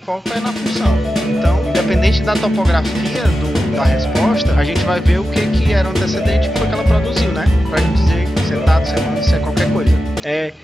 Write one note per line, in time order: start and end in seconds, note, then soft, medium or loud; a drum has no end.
0.26 snare medium
0.35 snare medium
0.46 snare medium
0.56 snare medium
0.66 snare medium
0.75 snare loud
0.85 1.04 D3 medium
0.85 1.04 A3 medium
0.85 1.05 D4 medium
0.85 1.04 F#4 medium
0.85 1.03 A4 medium
0.85 0.95 D5 loud
0.85 kick loud
0.85 closed hi-hat medium
0.95 1.05 B4 medium
1.04 1.16 D4 soft
1.04 1.16 F#4 soft
1.04 1.16 A4 medium
1.04 1.15 E5 medium
1.04 closed hi-hat medium
1.15 1.34 D3 medium
1.15 1.34 A3 medium
1.15 1.35 D4 medium
1.15 1.35 F#4 medium
1.15 1.32 A4 medium
1.15 1.25 D5 medium
1.15 snare loud
1.15 closed hi-hat medium
1.25 1.35 B4 medium
1.34 1.46 D4 soft
1.34 1.46 F#4 soft
1.34 1.45 A4 medium
1.34 1.46 E5 medium
1.34 closed hi-hat medium
1.45 1.74 D3 medium
1.45 1.64 A3 medium
1.45 1.75 B3 medium
1.45 1.65 D4 medium
1.45 1.64 F#4 medium
1.45 1.62 A4 medium
1.45 1.55 D5 medium
1.45 kick loud
1.45 closed hi-hat medium
1.55 1.65 B4 medium
1.63 1.75 D4 soft
1.63 1.76 F#4 soft
1.63 1.75 A4 medium
1.63 1.76 E5 medium
1.63 closed hi-hat medium
1.75 1.94 D3 medium
1.75 1.95 A3 medium
1.75 1.95 D4 medium
1.75 1.94 F#4 medium
1.75 1.92 A4 medium
1.75 1.86 D5 medium
1.75 snare loud
1.75 closed hi-hat medium
1.86 1.96 B4 medium
1.93 2.06 D4 soft
1.93 2.06 F#4 soft
1.93 2.05 A4 medium
1.93 2.05 E5 medium
1.93 kick medium
1.93 closed hi-hat medium
2.05 2.24 D3 medium
2.05 2.24 A3 medium
2.05 2.25 D4 medium
2.05 2.24 F#4 medium
2.05 2.64 A4 medium
2.05 2.23 A4 medium
2.05 kick loud
2.05 closed hi-hat medium
2.23 2.36 D4 soft
2.23 2.36 F#4 medium
2.23 2.36 A4 medium
2.23 closed hi-hat medium
2.35 2.54 D3 medium
2.35 2.55 A3 medium
2.35 2.55 D4 medium
2.35 2.55 F#4 medium
2.35 2.53 A4 medium
2.35 snare loud
2.35 closed hi-hat medium
2.54 2.67 F#4 medium
2.54 2.66 A4 medium
2.54 snare soft
2.54 closed hi-hat medium
2.58 2.66 D4 soft
2.65 2.94 D3 medium
2.65 2.84 A3 medium
2.65 2.95 B3 medium
2.65 2.85 D4 medium
2.65 2.85 F#4 medium
2.65 2.83 A4 medium
2.65 kick loud
2.65 snare medium
2.84 2.95 D4 soft
2.84 2.96 F#4 medium
2.84 2.96 A4 medium
2.84 snare medium
2.95 3.14 D3 medium
2.95 3.14 A3 medium
2.95 3.15 D4 medium
2.95 3.14 F#4 medium
2.95 3.13 A4 medium
2.95 snare medium
3.05 snare medium
3.14 3.26 D4 soft
3.14 3.26 F#4 medium
3.14 3.25 A4 medium
3.14 snare medium
3.25 3.43 D2 medium
3.25 3.44 D3 medium
3.25 3.45 A3 medium
3.25 3.45 D4 loud
3.25 3.45 F#4 loud
3.25 3.43 A4 medium
3.25 kick loud
3.25 crash medium
3.44 3.57 D4 soft
3.44 3.57 F#4 medium
3.44 3.56 A4 medium
3.44 muted upright bass stroke medium
3.44 snare soft
3.44 closed hi-hat medium
3.55 3.73 F#2 medium
3.55 3.75 D3 medium
3.55 3.75 A3 medium
3.55 3.83 B3 medium
3.55 3.75 D4 medium
3.55 3.75 F#4 loud
3.55 3.72 A4 loud
3.55 snare loud
3.55 closed hi-hat medium
3.72 3.87 F#4 soft
3.72 3.85 A4 soft
3.72 3.83 C5 medium
3.72 3.84 E5 medium
3.72 closed hi-hat medium
3.77 3.86 D4 soft
3.84 4.03 D2 medium
3.84 4.14 D3 medium
3.84 4.04 A3 medium
3.84 4.05 D4 medium
3.84 4.02 C5 medium
3.84 4.03 E5 medium
3.84 kick loud
3.84 closed hi-hat medium
3.88 4.05 F#4 medium
3.88 4.03 A4 medium
4.03 4.16 D4 soft
4.03 4.17 F#4 medium
4.03 4.16 A4 medium
4.03 4.13 D5 medium
4.03 4.14 F#5 medium
4.03 closed hi-hat medium
4.15 4.33 A2 loud
4.15 4.34 D3 medium
4.15 4.35 A3 medium
4.15 4.44 B3 medium
4.15 4.35 D4 medium
4.15 4.35 F#4 medium
4.15 4.32 D5 medium
4.15 4.33 F#5 medium
4.15 snare loud
4.15 closed hi-hat medium
4.19 4.33 A4 medium
4.34 4.46 D4 soft
4.34 4.47 F#4 medium
4.34 4.46 A4 medium
4.34 4.92 D5 medium
4.34 muted upright bass stroke medium
4.34 snare soft
4.34 closed hi-hat medium
4.45 4.63 D2 loud
4.45 4.64 D3 medium
4.45 4.65 A3 medium
4.45 4.65 D4 medium
4.45 4.65 F#4 medium
4.45 4.64 A4 loud
4.45 kick loud
4.45 closed hi-hat medium
4.64 4.76 D4 soft
4.64 4.76 F#4 soft
4.64 4.76 A4 medium
4.64 muted upright bass stroke medium
4.64 closed hi-hat medium
4.75 4.93 F#2 medium
4.75 4.94 D3 medium
4.75 4.95 A3 loud
4.75 5.04 B3 medium
4.75 4.95 D4 medium
4.75 4.94 F#4 loud
4.75 4.92 A4 loud
4.75 snare loud
4.75 closed hi-hat medium
4.93 5.06 D4 medium
4.93 5.06 F#4 medium
4.93 5.05 A4 medium
4.93 muted upright bass stroke medium
4.93 closed hi-hat medium
5.06 5.23 D2 loud
5.06 5.34 D3 medium
5.06 5.24 A3 medium
5.06 5.25 D4 medium
5.06 5.25 F#4 medium
5.06 5.23 A4 medium
5.06 kick loud
5.06 snare soft
5.06 closed hi-hat medium
5.24 5.35 D4 medium
5.24 5.35 F#4 medium
5.24 5.36 A4 medium
5.24 muted upright bass stroke medium
5.24 closed hi-hat medium
5.35 5.53 A2 medium
5.35 5.54 D3 medium
5.35 5.55 A3 medium
5.35 5.64 B3 loud
5.35 5.55 D4 loud
5.35 5.55 F#4 medium
5.35 5.53 A4 loud
5.35 snare loud
5.35 closed hi-hat medium
5.54 5.66 D4 soft
5.54 5.66 F#4 medium
5.54 5.66 A4 medium
5.54 muted upright bass stroke medium
5.54 kick medium
5.54 snare soft
5.54 closed hi-hat medium
5.65 5.83 D2 medium
5.65 5.84 D3 medium
5.65 5.85 A3 loud
5.65 5.85 D4 medium
5.65 5.84 F#4 medium
5.65 5.82 A4 loud
5.65 kick loud
5.65 closed hi-hat medium
5.84 5.95 D4 medium
5.84 5.96 F#4 medium
5.84 5.96 A4 medium
5.84 closed hi-hat medium
5.95 6.14 F#2 loud
5.95 6.14 D3 medium
5.95 6.14 A3 loud
5.95 6.24 B3 medium
5.95 6.15 D4 medium
5.95 6.15 F#4 loud
5.95 6.13 A4 loud
5.95 snare loud
5.95 closed hi-hat medium
6.13 6.26 D4 soft
6.13 6.26 F#4 soft
6.13 6.26 A4 medium
6.13 6.23 C5 medium
6.13 6.24 E5 loud
6.13 muted upright bass stroke medium
6.13 closed hi-hat medium
6.24 6.43 D2 loud
6.24 6.54 D3 medium
6.24 6.44 A3 medium
6.24 6.45 D4 medium
6.24 6.45 F#4 medium
6.24 6.42 C5 medium
6.24 6.43 E5 medium
6.24 kick loud
6.24 snare soft
6.24 closed hi-hat medium
6.29 6.43 A4 medium
6.43 6.56 F#4 medium
6.43 6.56 A4 medium
6.43 6.53 D5 medium
6.43 6.53 F#5 medium
6.43 snare soft
6.43 closed hi-hat medium
6.47 6.56 D4 soft
6.54 6.74 G1 medium
6.54 6.74 D3 medium
6.54 6.75 A3 medium
6.54 6.84 B3 medium
6.54 6.75 D4 medium
6.54 6.75 F#4 medium
6.54 6.72 D5 medium
6.54 6.73 F#5 medium
6.54 snare loud
6.54 closed hi-hat medium
6.58 6.74 A4 medium
6.72 6.86 A4 medium
6.72 7.32 C#5 loud
6.72 muted upright bass stroke medium
6.72 snare soft
6.72 closed hi-hat medium
6.77 6.88 D4 soft
6.77 6.87 F#4 soft
6.86 7.03 A1 medium
6.86 7.05 A2 medium
6.86 7.05 E3 medium
6.86 7.05 G3 medium
6.86 7.06 C#4 medium
6.86 7.05 G4 medium
6.86 7.04 A4 medium
6.86 kick loud
6.86 closed hi-hat medium
7.05 7.17 C#4 soft
7.05 7.17 G4 soft
7.05 7.17 A4 medium
7.05 muted upright bass stroke medium
7.05 closed hi-hat medium
7.09 7.16 G3 soft
7.16 7.34 C#2 medium
7.16 7.35 A2 medium
7.16 7.35 E3 medium
7.16 7.45 F#3 medium
7.16 7.35 G3 loud
7.16 7.36 C#4 loud
7.16 7.36 G4 medium
7.16 7.35 A4 loud
7.16 snare loud
7.16 closed hi-hat medium
7.35 7.45 G3 soft
7.35 7.46 C#4 medium
7.35 7.47 G4 medium
7.35 7.47 A4 medium
7.35 muted upright bass stroke medium
7.35 closed hi-hat medium
7.46 7.64 A1 loud
7.46 7.75 A2 medium
7.46 7.75 E3 medium
7.46 7.65 G3 medium
7.46 7.66 C#4 medium
7.46 7.66 G4 medium
7.46 7.65 A4 medium
7.46 kick loud
7.46 closed hi-hat medium
7.65 7.77 G3 soft
7.65 7.78 C#4 soft
7.65 7.78 G4 soft
7.65 7.77 A4 medium
7.65 7.76 B5 medium
7.65 muted upright bass stroke medium
7.65 closed hi-hat medium
7.76 7.94 C#2 medium
7.76 7.95 A2 medium
7.76 7.95 E3 medium
7.76 8.05 F#3 medium
7.76 7.96 G3 medium
7.76 7.96 C#4 medium
7.76 7.95 G4 medium
7.76 7.94 A4 medium
7.76 8.06 A5 loud
7.76 snare loud
7.76 closed hi-hat medium
7.95 8.07 G3 soft
7.95 8.08 C#4 soft
7.95 8.07 G4 medium
7.95 8.07 A4 medium
7.95 muted upright bass stroke medium
7.95 kick medium
7.95 closed hi-hat medium
8.07 8.24 D2 medium
8.07 8.25 D3 medium
8.07 8.26 A3 medium
8.07 8.26 D4 medium
8.07 8.26 F#4 medium
8.07 8.25 A4 medium
8.07 kick loud
8.07 closed hi-hat medium
8.25 8.37 D4 medium
8.25 8.37 F#4 medium
8.25 8.37 A4 medium
8.25 muted upright bass stroke medium
8.25 snare soft
8.25 closed hi-hat medium
8.37 8.54 F#2 medium
8.37 8.55 D3 medium
8.37 8.55 A3 loud
8.37 8.65 B3 medium
8.37 8.56 D4 medium
8.37 8.56 F#4 medium
8.37 8.54 A4 loud
8.37 snare loud
8.37 closed hi-hat medium
8.54 8.68 F#4 soft
8.54 8.67 A4 medium
8.54 8.65 C5 medium
8.54 8.66 E5 medium
8.54 muted upright bass stroke medium
8.54 closed hi-hat medium
8.59 8.67 D4 soft
8.66 8.84 D2 loud
8.66 8.95 D3 medium
8.66 8.85 A3 medium
8.66 8.86 D4 medium
8.66 8.85 F#4 medium
8.66 8.84 A4 medium
8.66 8.84 C5 medium
8.66 8.85 E5 medium
8.66 kick loud
8.66 snare soft
8.66 closed hi-hat medium
8.85 8.97 D4 soft
8.85 8.97 F#4 soft
8.85 8.97 A4 medium
8.85 8.95 D5 medium
8.85 8.96 F#5 medium
8.85 muted upright bass stroke medium
8.85 snare soft
8.85 closed hi-hat medium
8.96 9.14 A2 medium
8.96 9.16 D3 medium
8.96 9.16 A3 medium
8.96 9.25 B3 medium
8.96 9.16 D4 medium
8.96 9.17 F#4 medium
8.96 9.15 A4 medium
8.96 9.14 D5 medium
8.96 9.15 F#5 medium
8.96 snare loud
8.96 closed hi-hat medium
9.15 9.28 F#4 soft
9.15 9.27 A4 medium
9.15 9.74 D5 medium
9.15 muted upright bass stroke medium
9.15 snare soft
9.15 closed hi-hat medium
9.20 9.27 D4 soft
9.27 9.44 D2 medium
9.27 9.46 D3 medium
9.27 9.46 A3 medium
9.27 9.46 D4 medium
9.27 9.46 F#4 medium
9.27 9.45 A4 loud
9.27 kick loud
9.27 closed hi-hat medium
9.45 9.56 D4 soft
9.45 9.57 F#4 soft
9.45 9.57 A4 soft
9.45 muted upright bass stroke medium
9.45 closed hi-hat medium
9.57 9.75 F#2 medium
9.57 9.75 D3 loud
9.57 9.76 A3 medium
9.57 9.85 B3 medium
9.57 9.76 D4 loud
9.57 9.76 F#4 medium
9.57 9.74 A4 loud
9.57 snare loud
9.57 closed hi-hat medium
9.75 9.87 D4 medium
9.75 9.88 F#4 medium
9.75 9.87 A4 medium
9.75 muted upright bass stroke medium
9.75 closed hi-hat medium
9.86 10.05 D2 loud
9.86 10.14 D3 medium
9.86 10.06 A3 medium
9.86 10.06 D4 medium
9.86 10.06 F#4 medium
9.86 kick loud
9.86 closed hi-hat medium
9.90 10.04 A4 medium
10.05 10.17 D4 medium
10.05 10.18 F#4 medium
10.05 10.17 A4 medium
10.05 muted upright bass stroke medium
10.05 closed hi-hat medium
10.17 snare loud
10.17 closed hi-hat medium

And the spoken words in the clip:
foco é na função. Então, independente da topografia do, da resposta, a gente vai ver o que que era o antecedente que foi que ela produziu, né? Pra gente dizer se é tato, se é mando, se é qualquer coisa. É,